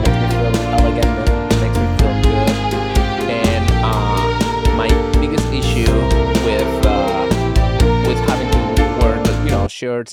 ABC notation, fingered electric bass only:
X:1
M:4/4
L:1/8
Q:"Swing 16ths" 1/4=124
K:Bblyd
V:1 name="Fingered electric bass" clef=bass
B,,,6 A,,, F,,, | _A,,,6 F,,, B,,,- | B,,,6 B,,, B,,, | C,,6 B,,, A,,, |
B,,,6 A,,, F,,, |]